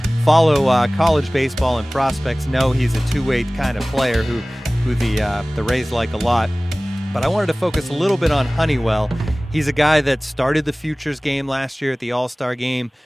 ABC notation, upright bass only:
X:1
M:4/4
L:1/8
Q:"Swing" 1/4=117
K:Bb
V:1 name="Upright bass" clef=bass
B,,2 G,,2 F,,2 E,,2 | D,,2 B,,,2 G,,,2 =B,,, z | C,,2 B,,,2 D,,2 E,,2 | F,,2 G,,2 A,,2 C,2 |
B,,,8- | B,,,8 |]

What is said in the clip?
follow uh, college baseball and prospects know he's a two way kind of player who, who the, uh, the Rays like a lot. But I wanted to focus a little bit on Honeywell. He's a guy that started the Futures game last year at the All Star game,